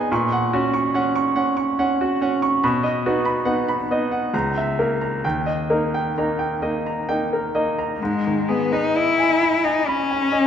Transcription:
Already playing: B3 D#4 G#4 D#5 G#5 B5
0.12 A#2 C#6
0.32 F#5
0.53 C#4 F#4
0.74 C#6
0.94 C#4 F#5
1.15 C#6
1.36 C#4 F#5
1.57 C#6
1.79 C#4 F#5
2.01 F#4
2.21 C#4 F#5
2.42 C#6
2.64 B2 B5
2.83 D#5
3.06 B3 D#4 F#4
3.25 B5
3.45 B3 D#4 F#5
3.68 B5
3.91 B3 D#4 D#5
4.11 F#5
4.34 C#2 A#5
4.58 E5
4.79 A#3 A#4
5.01 A#5
5.24 D#2 G5
5.46 D#5
5.70 A#3 D#4 A#4
5.94 G5
6.18 A#3 D#4 A#5
6.39 G5
6.62 A#3 D#4 D#5
6.86 A#5
7.09 A#3 D#4 G5
7.33 A#4
7.55 A#3 D#4 D#5
7.79 A#5
8.00 G#2 G#3
8.27 D#3
8.48 B3 G#4
8.72 D#4 B4
8.96 E4 D#5
9.18 G#5
9.42 B5
9.65 D#4 G#5
9.87 C#4 B5
10.11 G#5
10.32 D#5

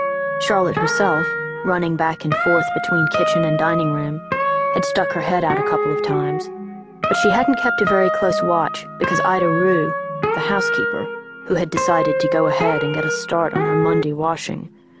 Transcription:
Already playing: C#5
0.77 A#4
2.32 F5
3.14 D#5
4.32 C#5
5.12 C5
5.50 G#4
6.15 F#4
7.04 F5
7.87 D#5
9.04 C#5
10.24 A#4
11.77 C5
12.60 A#4
13.56 G#4

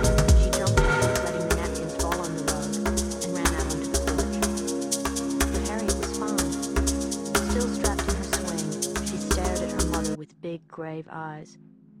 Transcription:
Already playing: G#1 D#3 G#3 B3 F#4 B4
0.03 D#5, closed hi-hat, djembe tone, low conga, shaker
0.18 closed hi-hat, djembe slap, high conga, shaker
0.28 F#4, kick, closed hi-hat, high conga, djembe tone, shaker
0.43 shaker
0.53 C#5, closed hi-hat, djembe slap, shaker
0.67 closed hi-hat, mid tom, shaker
0.77 D#1 B4, cross-stick, closed hi-hat, high conga, shaker
0.92 shaker
1.02 D#5, low conga, shaker
1.16 closed hi-hat, djembe slap, shaker
1.26 G#3 C#4 F4 A#4 C#5, shaker
1.40 shaker
1.51 djembe slap, djembe tone, shaker
1.64 djembe tone, shaker
1.75 shaker
1.89 shaker
1.99 djembe tone, shaker
2.12 djembe slap, shaker
2.24 shaker
2.38 shaker
2.48 djembe slap, shaker
2.62 shaker
2.73 shaker
2.86 djembe slap, djembe tone, shaker
2.97 djembe tone, shaker
3.11 shaker
3.22 shaker
3.35 shaker
3.45 djembe slap, djembe tone, shaker
3.59 djembe tone, shaker
3.70 shaker
3.84 shaker
3.94 djembe tone, shaker
4.07 djembe slap, shaker
4.18 djembe tone, shaker
4.33 shaker
4.42 djembe slap, shaker
4.57 shaker
4.68 shaker
4.82 shaker
4.92 shaker
5.05 djembe slap, shaker
5.16 shaker
5.30 shaker
5.41 djembe slap, djembe tone, shaker
5.54 djembe tone, shaker
5.65 shaker
5.79 shaker
5.88 djembe tone, shaker
6.03 djembe slap, shaker
6.14 shaker
6.28 shaker
6.38 djembe slap, shaker
6.52 shaker
6.63 shaker
6.76 djembe slap, djembe tone, shaker
6.87 djembe tone, shaker
7.01 shaker
7.12 shaker
7.25 shaker
7.35 djembe slap, djembe tone, shaker
7.49 djembe tone, shaker
7.60 shaker
7.74 shaker
7.84 djembe tone, shaker
7.99 djembe slap, shaker
8.08 djembe tone, shaker
8.23 shaker
8.33 djembe slap, shaker
8.48 shaker
8.58 shaker
8.72 shaker
8.82 shaker
8.96 djembe slap, shaker
9.06 B3 D#4 B4 D#5, shaker
9.21 shaker
9.31 djembe slap, djembe tone, shaker
9.45 djembe tone, shaker
9.56 shaker
9.69 shaker
9.79 djembe tone, shaker
9.94 djembe slap, shaker
10.04 shaker

